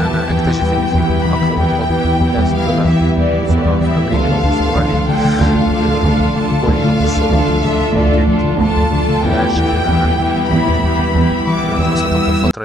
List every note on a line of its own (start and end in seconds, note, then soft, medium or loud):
0.00 0.20 E2 medium
0.00 0.30 E3 soft
0.00 4.08 E3 medium
0.00 0.29 B3 soft
0.00 4.08 B3 medium
0.00 0.29 E4 soft
0.00 0.29 G4 soft
0.00 4.08 G4 medium
0.00 4.08 B4 medium
0.00 0.30 A5 medium
0.14 0.23 E3 medium
0.14 0.24 B3 medium
0.30 0.40 E2 medium
0.30 0.84 E2 medium
0.30 0.39 E3 medium
0.30 0.61 E3 soft
0.30 0.61 B3 soft
0.30 0.61 E4 soft
0.30 0.61 G4 soft
0.30 1.26 G5 medium
0.46 0.55 E2 medium
0.46 0.56 E4 soft
0.62 0.71 E2 medium
0.62 0.93 E3 soft
0.62 0.72 G3 medium
0.62 0.93 B3 soft
0.62 0.92 E4 soft
0.62 0.93 G4 soft
0.78 0.87 E3 medium
0.78 0.88 B3 soft
0.94 1.04 E2 medium
0.94 1.48 E2 medium
0.94 1.04 E3 medium
0.94 1.24 E3 soft
0.94 1.24 B3 soft
0.94 1.25 E4 soft
0.94 1.25 G4 soft
1.09 1.19 E2 soft
1.09 1.19 G3 medium
1.25 1.35 E3 soft
1.25 1.56 E3 soft
1.25 1.56 B3 soft
1.25 1.36 B3 medium
1.25 1.56 E4 soft
1.25 1.57 G4 soft
1.25 1.57 B5 medium
1.41 1.51 E3 medium
1.41 1.52 B3 medium
1.57 1.67 E2 medium
1.57 2.11 E2 medium
1.57 1.87 E3 soft
1.57 1.67 E3 medium
1.57 1.87 B3 soft
1.57 1.89 E4 soft
1.57 1.89 G4 soft
1.57 2.52 G5 medium
1.73 1.83 E3 medium
1.73 1.83 B3 soft
1.88 1.99 E2 soft
1.88 2.19 E3 soft
1.88 2.20 B3 soft
1.88 1.99 E4 medium
1.88 2.21 E4 soft
1.88 2.21 G4 soft
2.05 2.14 E2 medium
2.05 2.15 E4 medium
2.20 2.31 E2 medium
2.20 2.75 E2 medium
2.20 2.52 E3 soft
2.20 2.31 E3 medium
2.20 2.52 B3 soft
2.20 2.51 E4 soft
2.20 2.51 G4 soft
2.37 2.47 E2 medium
2.37 2.47 G3 medium
2.52 2.62 E3 medium
2.52 2.84 E3 soft
2.52 2.63 B3 medium
2.52 2.84 B3 soft
2.52 2.83 E4 soft
2.52 2.83 G4 soft
2.52 2.85 F5 medium
2.68 2.78 E3 medium
2.68 2.79 B3 medium
2.85 2.94 E2 medium
2.85 3.39 E2 medium
2.85 2.95 E3 medium
2.85 3.16 E3 soft
2.85 3.16 B3 soft
2.85 3.15 E4 soft
2.85 3.16 G4 soft
2.85 3.16 E5 medium
3.01 3.11 E2 medium
3.01 3.11 E4 soft
3.16 3.27 E2 soft
3.16 3.48 E3 soft
3.16 3.27 G3 medium
3.16 3.48 B3 soft
3.16 3.48 E4 soft
3.16 3.48 G4 soft
3.16 3.80 D5 medium
3.33 3.43 E3 medium
3.33 3.43 B3 medium
3.49 3.59 E2 medium
3.49 4.03 E2 medium
3.49 3.58 E3 medium
3.49 3.79 E3 soft
3.49 3.79 B3 soft
3.49 3.80 E4 soft
3.49 3.81 G4 soft
3.65 3.75 E2 medium
3.65 3.75 G3 medium
3.80 4.12 E3 soft
3.80 3.91 E3 medium
3.80 4.12 B3 soft
3.80 3.91 B3 soft
3.80 4.13 E4 soft
3.80 4.13 G4 soft
3.80 4.14 E5 medium
3.96 4.06 E3 soft
3.96 4.07 B3 medium
4.11 4.22 D2 medium
4.11 4.66 D2 medium
4.11 4.23 D3 medium
4.11 9.23 A3 medium
4.11 4.44 A3 soft
4.11 4.44 D4 soft
4.11 9.23 F4 medium
4.11 4.43 F4 medium
4.11 9.23 A4 medium
4.11 4.44 A4 medium
4.11 9.23 D5 medium
4.11 5.09 F5 medium
4.28 4.38 D3 medium
4.28 4.39 A3 medium
4.43 4.53 D2 medium
4.43 4.75 A3 soft
4.43 4.54 D4 medium
4.43 4.75 D4 soft
4.43 4.76 F4 soft
4.43 4.76 A4 soft
4.60 4.70 D2 medium
4.60 4.71 D4 medium
4.75 4.85 D2 medium
4.75 5.30 D2 medium
4.75 4.87 D3 medium
4.75 5.08 A3 soft
4.75 5.08 D4 soft
4.75 5.07 F4 soft
4.75 5.08 A4 soft
4.93 5.02 D2 medium
4.93 5.03 F3 medium
5.08 5.18 D3 medium
5.08 5.18 A3 medium
5.08 5.40 A3 soft
5.08 5.40 D4 soft
5.08 5.40 F4 soft
5.08 5.40 A4 soft
5.08 5.40 G5 medium
5.25 5.34 D3 medium
5.25 5.35 A3 medium
5.40 5.50 D2 medium
5.40 5.94 D2 medium
5.40 5.51 D3 medium
5.40 5.70 A3 medium
5.40 5.70 D4 soft
5.40 5.72 F4 medium
5.40 5.72 A4 medium
5.40 6.37 F5 medium
5.56 5.65 D2 medium
5.56 5.66 D4 soft
5.71 5.81 D2 medium
5.71 5.83 F3 medium
5.71 6.03 A3 soft
5.71 6.03 D4 soft
5.71 6.04 F4 soft
5.71 6.04 A4 soft
5.88 5.98 D3 medium
5.88 5.99 A3 medium
6.04 6.58 D2 medium
6.04 6.14 D2 medium
6.04 6.14 D3 medium
6.04 6.35 A3 soft
6.04 6.34 D4 soft
6.04 6.36 F4 soft
6.04 6.36 A4 soft
6.20 6.30 D2 medium
6.20 6.30 F3 medium
6.35 6.45 D3 medium
6.35 6.67 A3 soft
6.35 6.46 A3 medium
6.35 6.67 D4 soft
6.35 6.68 F4 soft
6.35 6.68 A4 soft
6.35 6.68 A5 medium
6.51 6.61 D3 soft
6.51 6.61 A3 medium
6.67 6.78 D2 medium
6.67 7.22 D2 medium
6.67 6.77 D3 medium
6.67 6.99 A3 medium
6.67 6.99 D4 medium
6.67 7.01 F4 medium
6.67 7.01 A4 soft
6.67 7.62 F5 medium
6.84 6.93 D3 medium
6.84 6.94 A3 soft
7.00 7.10 D2 medium
7.00 7.31 A3 soft
7.00 7.10 D4 medium
7.00 7.31 D4 medium
7.00 7.31 F4 medium
7.00 7.31 A4 soft
7.16 7.26 D2 medium
7.16 7.26 D4 medium
7.32 7.42 D2 medium
7.32 7.86 D2 medium
7.32 7.42 D3 medium
7.32 7.63 A3 soft
7.32 7.64 D4 soft
7.32 7.63 F4 medium
7.32 7.63 A4 medium
7.48 7.58 D2 medium
7.48 7.57 F3 medium
7.64 7.74 D3 medium
7.64 7.74 A3 medium
7.64 7.95 A3 soft
7.64 7.95 D4 medium
7.64 7.96 F4 medium
7.64 7.96 A4 soft
7.64 7.96 E5 medium
7.80 7.90 D3 medium
7.80 7.90 A3 medium
7.96 8.05 D2 medium
7.96 8.49 D2 medium
7.96 8.05 D3 medium
7.96 8.28 A3 medium
7.96 8.28 D4 medium
7.96 8.28 F4 medium
7.96 8.28 A4 medium
7.96 8.27 D5 medium
8.12 8.22 D2 medium
8.12 8.22 D4 soft
8.27 8.38 D2 medium
8.27 8.37 F3 medium
8.27 8.59 A3 soft
8.27 8.59 D4 soft
8.27 8.60 F4 soft
8.27 8.60 A4 soft
8.43 8.54 D3 medium
8.43 8.53 A3 medium
8.60 9.13 D2 medium
8.60 8.70 D2 medium
8.60 8.69 D3 medium
8.60 8.91 A3 medium
8.60 8.90 D4 soft
8.60 8.92 F4 medium
8.60 8.92 A4 medium
8.60 9.20 A5 medium
8.75 8.86 D2 medium
8.75 8.85 F3 medium
8.91 9.02 D3 medium
8.91 9.01 A3 soft
8.91 9.23 A3 soft
8.91 9.23 D4 soft
8.91 9.24 F4 soft
8.91 9.24 A4 soft
9.08 9.18 D3 medium
9.08 9.17 A3 soft
9.23 9.77 E2 medium
9.23 9.34 E2 medium
9.23 9.55 E3 medium
9.23 9.33 E3 medium
9.23 12.51 G3 medium
9.23 9.55 B3 medium
9.23 12.51 E4 medium
9.23 9.56 E4 medium
9.23 9.56 G4 medium
9.23 12.51 B4 medium
9.23 12.51 E5 medium
9.23 10.51 G5 medium
9.40 9.50 E3 medium
9.40 9.50 B3 medium
9.56 9.66 E2 soft
9.56 9.87 E3 soft
9.56 9.87 B3 medium
9.56 9.66 E4 medium
9.56 9.87 E4 soft
9.56 9.87 G4 soft
9.73 9.82 E2 medium
9.73 9.82 E4 medium
9.88 10.41 E2 medium
9.88 9.98 E2 medium
9.88 9.97 E3 medium
9.88 10.18 E3 medium
9.88 10.18 B3 medium
9.88 10.19 E4 medium
9.88 10.19 G4 medium
10.04 10.14 E2 medium
10.04 10.14 G3 medium
10.19 10.50 E3 soft
10.19 10.29 E3 medium
10.19 10.50 B3 soft
10.19 10.30 B3 medium
10.19 10.50 E4 soft
10.19 10.50 G4 soft
10.36 10.45 E3 medium
10.36 10.45 B3 medium
10.51 11.05 E2 medium
10.51 10.61 E2 medium
10.51 10.61 E3 medium
10.51 10.82 E3 medium
10.51 10.82 B3 medium
10.51 10.83 E4 medium
10.51 10.82 G4 soft
10.51 11.47 B5 medium
10.68 10.78 E2 medium
10.68 10.77 E4 soft
10.83 10.93 E2 medium
10.83 11.14 E3 soft
10.83 10.93 G3 medium
10.83 11.14 B3 soft
10.83 11.15 E4 soft
10.83 11.14 G4 soft
10.99 11.09 E3 medium
10.99 11.09 B3 medium
11.15 11.25 E2 medium
11.15 11.69 E2 medium
11.15 11.25 E3 medium
11.15 11.47 E3 soft
11.15 11.46 B3 soft
11.15 11.46 E4 soft
11.15 11.46 G4 soft
11.31 11.41 E2 medium
11.31 11.41 G3 soft
11.47 11.57 E3 medium
11.47 11.78 E3 soft
11.47 11.57 B3 soft
11.47 11.78 B3 soft
11.47 11.78 E4 soft
11.47 11.78 G4 soft
11.47 11.79 D6 medium
11.63 11.73 E3 soft
11.63 11.73 B3 medium
11.79 11.88 E2 medium
11.79 12.33 E2 medium
11.79 11.89 E3 medium
11.79 12.09 E3 soft
11.79 12.09 B3 soft
11.79 12.09 E4 medium
11.79 12.10 G4 medium
11.79 12.51 E6 medium
11.94 12.05 E3 medium
11.94 12.04 B3 medium
12.10 12.21 E2 soft
12.10 12.42 E3 soft
12.10 12.41 B3 soft
12.10 12.42 E4 soft
12.10 12.20 E4 medium
12.10 12.42 G4 soft
12.27 12.37 E2 medium
12.27 12.36 E4 medium
12.42 12.51 E2 medium
12.42 12.51 E3 medium
12.42 12.51 E3 soft
12.42 12.51 B3 soft
12.42 12.51 E4 soft
12.42 12.51 G4 soft